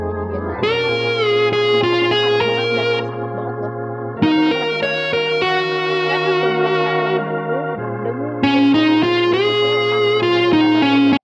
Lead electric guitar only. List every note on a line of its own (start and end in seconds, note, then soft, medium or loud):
0.63 1.24 A#4 loud
1.24 1.48 G#4 loud
1.53 1.79 G#4 medium
1.83 2.10 F4 medium
2.11 2.39 G#4 medium
2.41 2.98 A#4 medium
4.23 4.50 D#4 medium
4.51 4.79 A#4 medium
4.83 5.10 C#5 medium
5.13 5.40 A#4 medium
5.42 7.16 F#4 medium
8.43 8.70 C#4 medium
8.74 9.01 D#4 medium
9.03 9.30 F4 medium
9.34 10.19 G#4 medium
10.23 10.50 F4 medium
10.53 10.80 D#4 medium
10.82 11.10 C#4 medium
11.13 11.17 C#4 medium